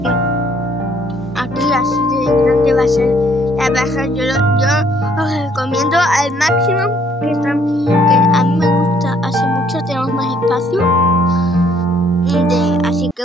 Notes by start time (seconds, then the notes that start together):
Already playing: F3 C4 C5 D5
0.05 A#1 F5
0.79 G3
1.51 C4 D4
1.56 C5
1.91 C5
2.26 C2 D5
2.96 G3
3.65 A#3 D#4 D#5
4.34 G#2 F5
5.02 G#3
5.71 A#3 C4 C5
6.48 A#2 F5
7.21 A3 D4
7.86 A#2 F3 G3
7.91 C4 A5
8.61 A#2 A#5
9.33 A3 G5
10.07 A3 C4
10.42 A#4
10.79 F2 C5
11.53 F3
12.33 A3 D4 D5